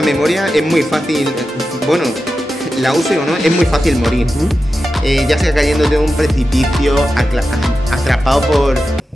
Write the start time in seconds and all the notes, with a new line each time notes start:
Already playing: G2 D3 C4, riser
0.03 C4 F4 A4 C5, snare, closed hi-hat, tambourine
0.14 C5, closed hi-hat
0.25 C4, snare, open hi-hat, tambourine
0.37 D5, closed hi-hat, tambourine
0.48 C4 A4 C5, snare, closed hi-hat, tambourine
0.59 G4, closed hi-hat
0.70 C4, snare, open hi-hat, tambourine
0.81 C5, closed hi-hat, tambourine
0.93 C4, snare, closed hi-hat, tambourine
1.04 D5, closed hi-hat
1.15 C4, snare, open hi-hat, tambourine
1.26 G4 A4 C5, closed hi-hat, tambourine
1.37 C4, snare, closed hi-hat, tambourine
1.48 C5, closed hi-hat
1.60 C4 A4 C5, snare, open hi-hat, tambourine
1.71 D5, closed hi-hat, tambourine
1.82 C4 B4 D5, snare, closed hi-hat, tambourine
1.93 G4, snare, closed hi-hat
2.04 C4, snare, open hi-hat, tambourine
2.16 C5, snare, closed hi-hat, tambourine
2.27 C4 B4 D5, snare, closed hi-hat, tambourine
2.38 D5, snare, closed hi-hat
2.49 C4, snare, open hi-hat, tambourine
2.60 G4, snare, closed hi-hat, tambourine
2.72 C4, snare, closed hi-hat, tambourine, reverse cymbal
2.77 snare
2.83 C5, snare, closed hi-hat
2.88 snare
2.94 D4, snare, open hi-hat, tambourine
3.00 snare
3.05 G4 E5 G5, snare, closed hi-hat, tambourine
3.11 snare
3.28 snare
3.39 snare
3.50 snare
3.61 D3 A3 D4 F4 D5 F5, kick, closed hi-hat, tambourine, crash, impact
3.72 closed hi-hat
3.84 D2, open hi-hat, tambourine
3.95 D2, closed hi-hat, tambourine
4.06 D5 F5, kick, cross-stick, clap, closed hi-hat, tambourine
4.17 closed hi-hat
4.28 D2, open hi-hat, tambourine
4.40 D2, open hi-hat, tambourine
4.51 kick, closed hi-hat, tambourine
4.62 closed hi-hat
4.73 D2, open hi-hat, tambourine
4.84 D2 D5 F5, closed hi-hat, tambourine
4.95 kick, clap, closed hi-hat, tambourine
5.07 closed hi-hat
5.18 D2 D5 F5, open hi-hat, tambourine
5.29 D2, closed hi-hat, tambourine
5.40 F5 A5, kick, closed hi-hat, tambourine
5.51 closed hi-hat
5.63 D2, open hi-hat, tambourine
5.74 D2, clap, closed hi-hat, tambourine
5.85 F5 A5, kick, cross-stick, clap, closed hi-hat
5.96 closed hi-hat
6.07 D2, open hi-hat, tambourine
6.19 D2, open hi-hat, tambourine
6.30 kick, closed hi-hat, tambourine
6.41 closed hi-hat
6.52 D2, kick, open hi-hat, tambourine
6.63 D2 F5 A5, closed hi-hat, tambourine
6.75 kick, clap, closed hi-hat, tambourine
6.86 cross-stick, closed hi-hat
6.97 D2 F5 A5, open hi-hat, tambourine
7.08 D2, closed hi-hat, tambourine
7.19 C5 E5, kick, closed hi-hat, tambourine
7.31 closed hi-hat
7.42 D2, open hi-hat, tambourine
7.53 D2, closed hi-hat, tambourine
7.64 C5 E5, kick, cross-stick, clap, closed hi-hat, tambourine
7.75 closed hi-hat
7.87 D2, open hi-hat, tambourine
7.98 D2, open hi-hat, tambourine
8.09 kick, tambourine
8.20 closed hi-hat
8.31 D2, open hi-hat, tambourine
8.43 D2 C5 E5, closed hi-hat, tambourine
8.54 kick, clap, closed hi-hat, tambourine
8.65 closed hi-hat
8.76 D2 C5 E5, open hi-hat, tambourine
8.87 D2, closed hi-hat, tambourine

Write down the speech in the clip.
memoria es muy fácil, eh, bueno, la use o no, es muy fácil morir. Eh, ya sea cayéndote de un precipicio, atrapado por